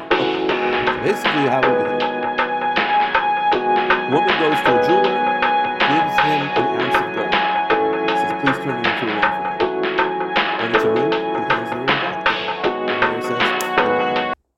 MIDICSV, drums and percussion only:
0, 0, Header, 1, 3, 480
1, 0, Start_track
1, 0, Tempo, 759494
1, 310, Time_signature, 4, 2, 24, 8
1, 9060, End_track
2, 0, Start_track
2, 0, Title_t, "Darbuka"
2, 71, Note_on_c, 9, 63, 82
2, 134, Note_off_c, 9, 63, 0
2, 216, Note_on_c, 9, 63, 33
2, 279, Note_off_c, 9, 63, 0
2, 310, Note_on_c, 9, 63, 49
2, 373, Note_off_c, 9, 63, 0
2, 552, Note_on_c, 9, 63, 84
2, 615, Note_off_c, 9, 63, 0
2, 689, Note_on_c, 9, 63, 39
2, 753, Note_off_c, 9, 63, 0
2, 790, Note_on_c, 9, 63, 44
2, 853, Note_off_c, 9, 63, 0
2, 931, Note_on_c, 9, 63, 38
2, 994, Note_off_c, 9, 63, 0
2, 1029, Note_on_c, 9, 63, 88
2, 1092, Note_off_c, 9, 63, 0
2, 1170, Note_on_c, 9, 63, 37
2, 1233, Note_off_c, 9, 63, 0
2, 1277, Note_on_c, 9, 63, 47
2, 1340, Note_off_c, 9, 63, 0
2, 1417, Note_on_c, 9, 63, 36
2, 1480, Note_off_c, 9, 63, 0
2, 1509, Note_on_c, 9, 63, 79
2, 1572, Note_off_c, 9, 63, 0
2, 1652, Note_on_c, 9, 63, 37
2, 1715, Note_off_c, 9, 63, 0
2, 1747, Note_on_c, 9, 63, 48
2, 1810, Note_off_c, 9, 63, 0
2, 1989, Note_on_c, 9, 63, 97
2, 2052, Note_off_c, 9, 63, 0
2, 2127, Note_on_c, 9, 63, 34
2, 2190, Note_off_c, 9, 63, 0
2, 2222, Note_on_c, 9, 63, 50
2, 2285, Note_off_c, 9, 63, 0
2, 2465, Note_on_c, 9, 63, 98
2, 2529, Note_off_c, 9, 63, 0
2, 2605, Note_on_c, 9, 63, 41
2, 2669, Note_off_c, 9, 63, 0
2, 2701, Note_on_c, 9, 63, 45
2, 2765, Note_off_c, 9, 63, 0
2, 2846, Note_on_c, 9, 63, 32
2, 2909, Note_off_c, 9, 63, 0
2, 2942, Note_on_c, 9, 63, 88
2, 3005, Note_off_c, 9, 63, 0
2, 3086, Note_on_c, 9, 63, 41
2, 3149, Note_off_c, 9, 63, 0
2, 3187, Note_on_c, 9, 63, 46
2, 3251, Note_off_c, 9, 63, 0
2, 3327, Note_on_c, 9, 63, 44
2, 3391, Note_off_c, 9, 63, 0
2, 3428, Note_on_c, 9, 63, 82
2, 3491, Note_off_c, 9, 63, 0
2, 3566, Note_on_c, 9, 63, 34
2, 3629, Note_off_c, 9, 63, 0
2, 3667, Note_on_c, 9, 63, 52
2, 3731, Note_off_c, 9, 63, 0
2, 3907, Note_on_c, 9, 63, 95
2, 3970, Note_off_c, 9, 63, 0
2, 4048, Note_on_c, 9, 63, 41
2, 4111, Note_off_c, 9, 63, 0
2, 4147, Note_on_c, 9, 63, 48
2, 4210, Note_off_c, 9, 63, 0
2, 4389, Note_on_c, 9, 63, 105
2, 4452, Note_off_c, 9, 63, 0
2, 4534, Note_on_c, 9, 63, 44
2, 4597, Note_off_c, 9, 63, 0
2, 4634, Note_on_c, 9, 63, 46
2, 4697, Note_off_c, 9, 63, 0
2, 4771, Note_on_c, 9, 63, 38
2, 4834, Note_off_c, 9, 63, 0
2, 4866, Note_on_c, 9, 63, 85
2, 4930, Note_off_c, 9, 63, 0
2, 5011, Note_on_c, 9, 63, 41
2, 5074, Note_off_c, 9, 63, 0
2, 5107, Note_on_c, 9, 63, 57
2, 5170, Note_off_c, 9, 63, 0
2, 5248, Note_on_c, 9, 63, 35
2, 5311, Note_off_c, 9, 63, 0
2, 5353, Note_on_c, 9, 63, 84
2, 5417, Note_off_c, 9, 63, 0
2, 5493, Note_on_c, 9, 63, 36
2, 5556, Note_off_c, 9, 63, 0
2, 5594, Note_on_c, 9, 63, 51
2, 5657, Note_off_c, 9, 63, 0
2, 5833, Note_on_c, 9, 63, 96
2, 5896, Note_off_c, 9, 63, 0
2, 5972, Note_on_c, 9, 63, 39
2, 6035, Note_off_c, 9, 63, 0
2, 6069, Note_on_c, 9, 63, 49
2, 6132, Note_off_c, 9, 63, 0
2, 6312, Note_on_c, 9, 63, 82
2, 6375, Note_off_c, 9, 63, 0
2, 6449, Note_on_c, 9, 63, 41
2, 6512, Note_off_c, 9, 63, 0
2, 6545, Note_on_c, 9, 63, 54
2, 6609, Note_off_c, 9, 63, 0
2, 6687, Note_on_c, 9, 63, 35
2, 6750, Note_off_c, 9, 63, 0
2, 6792, Note_on_c, 9, 63, 98
2, 6855, Note_off_c, 9, 63, 0
2, 6926, Note_on_c, 9, 63, 38
2, 6989, Note_off_c, 9, 63, 0
2, 7027, Note_on_c, 9, 63, 53
2, 7090, Note_off_c, 9, 63, 0
2, 7172, Note_on_c, 9, 63, 37
2, 7235, Note_off_c, 9, 63, 0
2, 7269, Note_on_c, 9, 63, 88
2, 7332, Note_off_c, 9, 63, 0
2, 7405, Note_on_c, 9, 63, 37
2, 7468, Note_off_c, 9, 63, 0
2, 7506, Note_on_c, 9, 63, 58
2, 7569, Note_off_c, 9, 63, 0
2, 7747, Note_on_c, 9, 63, 93
2, 7811, Note_off_c, 9, 63, 0
2, 7888, Note_on_c, 9, 63, 43
2, 7951, Note_off_c, 9, 63, 0
2, 7986, Note_on_c, 9, 63, 48
2, 8049, Note_off_c, 9, 63, 0
2, 8229, Note_on_c, 9, 63, 93
2, 8292, Note_off_c, 9, 63, 0
2, 8369, Note_on_c, 9, 63, 35
2, 8432, Note_off_c, 9, 63, 0
2, 8467, Note_on_c, 9, 63, 51
2, 8530, Note_off_c, 9, 63, 0
2, 8609, Note_on_c, 9, 63, 34
2, 8672, Note_off_c, 9, 63, 0
2, 8706, Note_on_c, 9, 63, 91
2, 8770, Note_off_c, 9, 63, 0
2, 8846, Note_on_c, 9, 63, 36
2, 8910, Note_off_c, 9, 63, 0
2, 8948, Note_on_c, 9, 63, 50
2, 9011, Note_off_c, 9, 63, 0
2, 9060, End_track
3, 0, Start_track
3, 0, Title_t, "Drums"
3, 70, Note_on_c, 9, 46, 79
3, 134, Note_off_c, 9, 46, 0
3, 309, Note_on_c, 9, 36, 109
3, 310, Note_on_c, 9, 42, 88
3, 310, Note_on_c, 9, 49, 94
3, 373, Note_off_c, 9, 36, 0
3, 373, Note_off_c, 9, 42, 0
3, 373, Note_off_c, 9, 49, 0
3, 460, Note_on_c, 9, 38, 49
3, 523, Note_off_c, 9, 38, 0
3, 547, Note_on_c, 9, 42, 71
3, 549, Note_on_c, 9, 36, 93
3, 611, Note_off_c, 9, 42, 0
3, 612, Note_off_c, 9, 36, 0
3, 786, Note_on_c, 9, 42, 90
3, 793, Note_on_c, 9, 38, 114
3, 850, Note_off_c, 9, 42, 0
3, 857, Note_off_c, 9, 38, 0
3, 1028, Note_on_c, 9, 42, 65
3, 1091, Note_off_c, 9, 42, 0
3, 1265, Note_on_c, 9, 42, 90
3, 1328, Note_off_c, 9, 42, 0
3, 1408, Note_on_c, 9, 36, 89
3, 1471, Note_off_c, 9, 36, 0
3, 1505, Note_on_c, 9, 42, 64
3, 1568, Note_off_c, 9, 42, 0
3, 1745, Note_on_c, 9, 42, 94
3, 1752, Note_on_c, 9, 38, 116
3, 1809, Note_off_c, 9, 42, 0
3, 1815, Note_off_c, 9, 38, 0
3, 1897, Note_on_c, 9, 38, 37
3, 1960, Note_off_c, 9, 38, 0
3, 1987, Note_on_c, 9, 42, 66
3, 2050, Note_off_c, 9, 42, 0
3, 2227, Note_on_c, 9, 42, 94
3, 2228, Note_on_c, 9, 36, 111
3, 2290, Note_off_c, 9, 42, 0
3, 2291, Note_off_c, 9, 36, 0
3, 2377, Note_on_c, 9, 38, 45
3, 2440, Note_off_c, 9, 38, 0
3, 2469, Note_on_c, 9, 42, 70
3, 2532, Note_off_c, 9, 42, 0
3, 2708, Note_on_c, 9, 42, 88
3, 2715, Note_on_c, 9, 38, 114
3, 2771, Note_off_c, 9, 42, 0
3, 2778, Note_off_c, 9, 38, 0
3, 2856, Note_on_c, 9, 38, 43
3, 2919, Note_off_c, 9, 38, 0
3, 2948, Note_on_c, 9, 42, 63
3, 3011, Note_off_c, 9, 42, 0
3, 3090, Note_on_c, 9, 42, 43
3, 3153, Note_off_c, 9, 42, 0
3, 3186, Note_on_c, 9, 42, 87
3, 3249, Note_off_c, 9, 42, 0
3, 3428, Note_on_c, 9, 42, 65
3, 3491, Note_off_c, 9, 42, 0
3, 3569, Note_on_c, 9, 36, 102
3, 3632, Note_off_c, 9, 36, 0
3, 3666, Note_on_c, 9, 42, 92
3, 3673, Note_on_c, 9, 38, 122
3, 3729, Note_off_c, 9, 42, 0
3, 3736, Note_off_c, 9, 38, 0
3, 3808, Note_on_c, 9, 36, 101
3, 3871, Note_off_c, 9, 36, 0
3, 3906, Note_on_c, 9, 46, 80
3, 3970, Note_off_c, 9, 46, 0
3, 4146, Note_on_c, 9, 42, 95
3, 4147, Note_on_c, 9, 36, 109
3, 4209, Note_off_c, 9, 42, 0
3, 4210, Note_off_c, 9, 36, 0
3, 4296, Note_on_c, 9, 38, 50
3, 4359, Note_off_c, 9, 38, 0
3, 4388, Note_on_c, 9, 36, 102
3, 4388, Note_on_c, 9, 42, 69
3, 4451, Note_off_c, 9, 36, 0
3, 4451, Note_off_c, 9, 42, 0
3, 4626, Note_on_c, 9, 42, 92
3, 4633, Note_on_c, 9, 38, 118
3, 4690, Note_off_c, 9, 42, 0
3, 4697, Note_off_c, 9, 38, 0
3, 4868, Note_on_c, 9, 42, 65
3, 4931, Note_off_c, 9, 42, 0
3, 5108, Note_on_c, 9, 42, 87
3, 5171, Note_off_c, 9, 42, 0
3, 5248, Note_on_c, 9, 36, 88
3, 5312, Note_off_c, 9, 36, 0
3, 5348, Note_on_c, 9, 42, 65
3, 5412, Note_off_c, 9, 42, 0
3, 5587, Note_on_c, 9, 42, 97
3, 5594, Note_on_c, 9, 38, 117
3, 5651, Note_off_c, 9, 42, 0
3, 5658, Note_off_c, 9, 38, 0
3, 5735, Note_on_c, 9, 38, 38
3, 5798, Note_off_c, 9, 38, 0
3, 5829, Note_on_c, 9, 42, 66
3, 5892, Note_off_c, 9, 42, 0
3, 6068, Note_on_c, 9, 36, 116
3, 6068, Note_on_c, 9, 42, 90
3, 6131, Note_off_c, 9, 36, 0
3, 6131, Note_off_c, 9, 42, 0
3, 6215, Note_on_c, 9, 38, 44
3, 6278, Note_off_c, 9, 38, 0
3, 6307, Note_on_c, 9, 42, 65
3, 6370, Note_off_c, 9, 42, 0
3, 6546, Note_on_c, 9, 42, 90
3, 6553, Note_on_c, 9, 38, 120
3, 6610, Note_off_c, 9, 42, 0
3, 6617, Note_off_c, 9, 38, 0
3, 6694, Note_on_c, 9, 38, 44
3, 6757, Note_off_c, 9, 38, 0
3, 6786, Note_on_c, 9, 42, 67
3, 6849, Note_off_c, 9, 42, 0
3, 6928, Note_on_c, 9, 42, 41
3, 6991, Note_off_c, 9, 42, 0
3, 7028, Note_on_c, 9, 42, 88
3, 7091, Note_off_c, 9, 42, 0
3, 7267, Note_on_c, 9, 42, 65
3, 7330, Note_off_c, 9, 42, 0
3, 7409, Note_on_c, 9, 36, 102
3, 7472, Note_off_c, 9, 36, 0
3, 7507, Note_on_c, 9, 42, 88
3, 7514, Note_on_c, 9, 38, 123
3, 7570, Note_off_c, 9, 42, 0
3, 7577, Note_off_c, 9, 38, 0
3, 7649, Note_on_c, 9, 36, 97
3, 7712, Note_off_c, 9, 36, 0
3, 7749, Note_on_c, 9, 46, 82
3, 7812, Note_off_c, 9, 46, 0
3, 7987, Note_on_c, 9, 36, 113
3, 7988, Note_on_c, 9, 42, 89
3, 8050, Note_off_c, 9, 36, 0
3, 8052, Note_off_c, 9, 42, 0
3, 8139, Note_on_c, 9, 38, 53
3, 8202, Note_off_c, 9, 38, 0
3, 8227, Note_on_c, 9, 36, 100
3, 8228, Note_on_c, 9, 42, 68
3, 8290, Note_off_c, 9, 36, 0
3, 8291, Note_off_c, 9, 42, 0
3, 8469, Note_on_c, 9, 42, 90
3, 8476, Note_on_c, 9, 38, 116
3, 8532, Note_off_c, 9, 42, 0
3, 8539, Note_off_c, 9, 38, 0
3, 8710, Note_on_c, 9, 42, 65
3, 8773, Note_off_c, 9, 42, 0
3, 8948, Note_on_c, 9, 42, 90
3, 9011, Note_off_c, 9, 42, 0
3, 9060, End_track
0, 0, End_of_file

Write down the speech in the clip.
Okay, so basically we have over here. Woman goes to a jeweler, gives him an ounce of gold, says, "Please turn it into a ring for me." When it's a ring, he hands the ring back to her. Rav Meir says they're married.